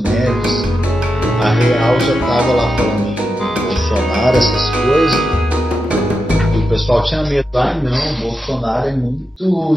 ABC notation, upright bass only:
X:1
M:4/4
L:1/8
Q:1/4=154
K:G#m
V:1 name="Upright bass" clef=bass
G,,,3 ^E,,,3 A,,,2- | A,,,3 D,,2 A,,, G,,,2- | G,,,3 D,,3 G,,,2- | G,,,3 D,,3 G,,,2 |
G,,,8- | G,,,8 |]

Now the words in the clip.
Neves, a Real já estava lá falando em, em, Bolsonaro, essas coisas, e o pessoal tinha medo. Ai não, Bolsonaro é muito